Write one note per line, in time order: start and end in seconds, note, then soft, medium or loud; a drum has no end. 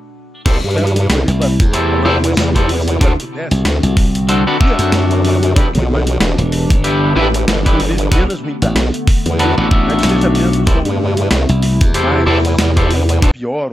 0.00 0.42 D4 medium
0.00 0.43 F#4 medium
0.00 0.43 A4 medium
0.00 0.43 B4 medium
0.46 0.61 C2 medium
0.46 2.99 C3 medium
0.46 2.99 A3 medium
0.46 2.99 E4 loud
0.46 0.57 E4 medium
0.46 0.57 G4 medium
0.46 0.57 A4 medium
0.46 0.57 C5 medium
0.46 kick loud
0.46 closed hi-hat medium
0.46 crash loud
0.64 1.07 G2 medium
0.64 closed hi-hat soft
0.71 closed hi-hat soft
0.78 closed hi-hat soft
0.87 closed hi-hat soft
0.96 closed hi-hat medium
1.10 1.25 C2 loud
1.10 snare loud
1.10 closed hi-hat medium
1.28 1.57 C2 medium
1.28 closed hi-hat soft
1.42 open hi-hat medium
1.60 2.03 E2 loud
1.60 kick loud
1.60 closed hi-hat medium
1.73 2.02 E4 medium
1.73 2.02 G4 medium
1.73 2.02 A4 medium
1.73 2.02 C5 medium
1.73 closed hi-hat medium
2.05 2.35 E2 loud
2.05 2.16 E4 loud
2.05 2.16 G4 medium
2.05 2.16 A4 medium
2.05 2.16 C5 loud
2.24 closed hi-hat medium
2.37 2.99 E2 loud
2.37 snare loud
2.37 closed hi-hat medium
2.55 2.69 E4 medium
2.55 2.69 G4 medium
2.55 2.69 A4 medium
2.55 2.69 C5 medium
2.55 kick medium
2.55 closed hi-hat soft
2.69 open hi-hat medium
2.88 closed hi-hat medium
3.01 3.17 D2 medium
3.01 5.54 D3 medium
3.01 5.54 C4 medium
3.01 3.12 D4 loud
3.01 3.12 F#4 medium
3.01 5.54 F#4 medium
3.01 3.12 A4 medium
3.01 3.12 C5 loud
3.01 kick loud
3.01 closed hi-hat medium
3.20 closed hi-hat soft
3.51 3.63 C2 loud
3.51 closed hi-hat medium
3.65 3.80 D2 loud
3.65 snare loud
3.65 closed hi-hat medium
3.83 4.44 C2 loud
3.83 closed hi-hat soft
3.97 kick loud
3.97 open hi-hat medium
4.15 closed hi-hat medium
4.29 4.44 D4 medium
4.29 4.44 F#4 medium
4.29 4.44 A4 medium
4.29 4.44 C5 medium
4.29 closed hi-hat medium
4.47 4.59 D4 medium
4.47 4.59 F#4 medium
4.47 4.59 A4 medium
4.47 4.59 B4 loud
4.60 5.53 D4 medium
4.60 5.53 F#4 medium
4.60 5.53 A4 medium
4.60 5.53 E5 loud
4.60 kick loud
4.79 4.90 F#2 medium
4.79 closed hi-hat medium
4.92 5.54 F#2 loud
4.92 snare loud
4.92 closed hi-hat medium
5.11 closed hi-hat soft
5.25 open hi-hat medium
5.43 closed hi-hat medium
5.56 5.72 E1 medium
5.56 8.09 E3 medium
5.56 5.67 D4 medium
5.56 8.09 D4 medium
5.56 5.67 E4 medium
5.56 5.67 G4 medium
5.56 8.09 G4 medium
5.56 5.67 B4 medium
5.56 kick loud
5.56 closed hi-hat medium
5.75 6.18 B1 medium
5.75 closed hi-hat soft
6.07 closed hi-hat medium
6.20 6.36 E1 loud
6.20 snare loud
6.20 closed hi-hat medium
6.38 6.67 E1 loud
6.38 closed hi-hat soft
6.52 open hi-hat medium
6.70 7.14 G1 loud
6.70 kick loud
6.70 closed hi-hat medium
6.84 7.13 D4 medium
6.84 7.13 E4 medium
6.84 7.13 G4 medium
6.84 7.13 B4 medium
6.84 closed hi-hat medium
7.16 7.46 A1 loud
7.16 7.27 D4 loud
7.16 7.27 E4 medium
7.16 7.27 G4 medium
7.16 7.27 B4 loud
7.34 closed hi-hat medium
7.48 8.10 G1 loud
7.48 snare loud
7.48 closed hi-hat medium
7.66 7.79 D4 medium
7.66 7.79 E4 medium
7.66 7.79 G4 medium
7.66 7.79 B4 loud
7.66 kick medium
7.66 closed hi-hat soft
7.80 open hi-hat medium
7.98 closed hi-hat medium
8.11 8.27 B1 medium
8.11 10.65 D3 medium
8.11 13.18 A3 medium
8.11 10.65 B3 medium
8.11 8.23 D4 medium
8.11 8.23 F#4 medium
8.11 8.23 A4 medium
8.11 8.23 B4 loud
8.11 kick loud
8.11 closed hi-hat medium
8.30 closed hi-hat soft
8.62 8.73 A1 medium
8.62 closed hi-hat medium
8.75 8.91 B1 loud
8.75 snare loud
8.75 closed hi-hat medium
8.94 closed hi-hat soft
9.07 kick loud
9.07 open hi-hat medium
9.26 9.55 E2 loud
9.26 closed hi-hat medium
9.39 9.55 D4 medium
9.39 9.55 F#4 medium
9.39 9.55 A4 medium
9.39 9.55 B4 medium
9.39 closed hi-hat medium
9.58 10.01 A1 loud
9.58 9.69 D4 medium
9.58 9.69 F#4 medium
9.58 9.69 A4 medium
9.58 9.69 B4 medium
9.71 10.64 D4 medium
9.71 10.64 F#4 medium
9.71 10.64 A4 medium
9.71 10.64 E5 loud
9.71 kick loud
9.90 closed hi-hat soft
9.99 closed hi-hat soft
10.03 10.65 B1 loud
10.03 snare loud
10.03 closed hi-hat medium
10.09 closed hi-hat soft
10.21 closed hi-hat soft
10.35 open hi-hat medium
10.53 closed hi-hat medium
10.67 10.83 C2 loud
10.67 13.20 C3 medium
10.67 13.20 E4 medium
10.67 10.78 E4 medium
10.67 10.78 G4 medium
10.67 10.78 A4 medium
10.67 10.78 C5 medium
10.67 kick loud
10.67 closed hi-hat medium
10.85 11.29 G2 loud
10.85 closed hi-hat soft
11.17 closed hi-hat medium
11.31 11.46 C2 loud
11.31 snare loud
11.31 closed hi-hat medium
11.49 11.78 C2 loud
11.49 closed hi-hat soft
11.62 open hi-hat medium
11.81 12.25 E2 loud
11.81 kick loud
11.81 closed hi-hat medium
11.94 12.23 E4 medium
11.94 12.23 G4 medium
11.94 12.23 A4 medium
11.94 12.23 C5 medium
11.94 closed hi-hat medium
12.26 12.56 E2 loud
12.26 12.38 E4 loud
12.26 12.38 G4 medium
12.26 12.38 A4 medium
12.26 12.38 C5 loud
12.45 closed hi-hat medium
12.59 13.20 E2 loud
12.59 snare loud
12.59 closed hi-hat medium
12.77 12.90 E4 medium
12.77 12.90 G4 medium
12.77 12.90 A4 medium
12.77 12.90 C5 medium
12.77 kick medium
12.77 closed hi-hat soft
12.91 open hi-hat medium
13.09 closed hi-hat medium
13.22 13.31 D2 loud
13.22 13.31 D3 medium
13.22 13.31 C4 medium
13.22 13.31 D4 medium
13.22 13.31 F#4 loud
13.22 13.31 F#4 medium
13.22 13.31 A4 medium
13.22 13.31 C5 loud
13.22 kick loud
13.22 closed hi-hat medium